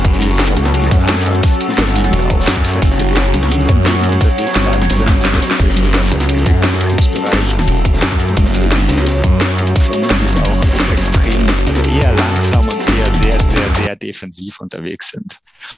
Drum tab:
CC |--------------------------------|--------------------------------|--------------------------------|--------------------------------|
RD |x---x-x-x---x---x---x---x---x-x-|x---x---x---x---x---x---x---x---|x---x-x-x---x---x---x---x---x-x-|x---x---x---x---x---x-x-x---x---|
HH |x---x---x-x-x-x-x---x---x---x-x-|x---x---x-x-x-x-x---x---x---x-x-|x---x---x-x-x-x-x---x---x---x-x-|x---x-x-x-x-x-x-x---x---x---x-x-|
SH |--x-x-------x-----x-x-------x---|--x-x-------x-----x-x-----x-x---|--x-x-------x-----x-x-------x---|--x-x-----x-x-----x-x-----x-x---|
SD |--o-----o-o---o---------o-------|------o-o-o---o-------o-o-o-----|--o-----o-o---o---------o-------|------o-o-o---o-o---o---o-o-o-o-|
BD |o-------------------o-----------|o-------------------o-----o-----|o-------------------o-----------|o-------------------o-----o-----|

CC |x-------------------------------|--------------------------------|--------------------------------|--------------------------------|
RD |x---x-x-x---x---x---x---x---x-x-|x---x---x---x---x---x---x---x---|x---x-x-x---x---x---x---x---x-x-|x---x---x---x---x---xxxxx---x---|
HH |x---x---x-x-x-x-x---x---x---x-x-|x---x---x-x-x-x-x---x---x---x-x-|x---x---x-x-x-x-x---x---x---x-x-|x---x---x-x-x-x-x---x---x---x-x-|
SH |--x-x-------x-----x-x-------x---|--x-x-------x-----x-x-----x-x---|--x-x-------x-----x-x-------x---|--x-x-------x-----x-x-----x-x---|
SD |--o-----o-o---o---------o-------|------o-o-o---o-------o-o-o-----|--o-----o-o-o-o-o-------o-------|------o-o-o---o-----ooooo-o-o---|
BD |o-------------------o-----------|o-------------------o-----o-----|o-------------------o-----------|o-------------------o-----o-----|

CC |--------------------------------|--------------------------------|
RD |x---x-x-x---x---x---x---x---x-x-|x---x---x---x---x---x---x---x---|
HH |x---x---x-x-x-x-x---x---x---x-x-|x---x---x-x-x-x-x---x---x---x-x-|
SH |--x-x-------x-----x-x-------x---|--x-x-------x-----x-x-----x-x---|
SD |--o-----o-o---o---------o-------|------o-o-o---o-------o-o-o-----|
BD |o-------------------o-----------|o-------------------o-----o-----|